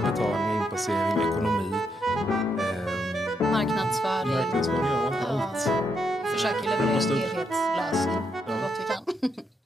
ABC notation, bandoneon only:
X:1
M:4/4
L:1/16
Q:1/4=107
K:A
V:1 name="Bandoneon"
G F E2 G F E2 E2 B2 A2 B G | =G2 d2 c2 d B A2 A4 ^G A | F E G2 F2 E D E2 F2 G2 B A- | A4 F E2 D C E2 F A3 =c |]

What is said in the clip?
Betalning, inpassering, ekonomi. ehm, Marknadsföring. marknadsföring, ja, allt. Vi försöker leverera en helhetslösning så Ja. gott vi kan.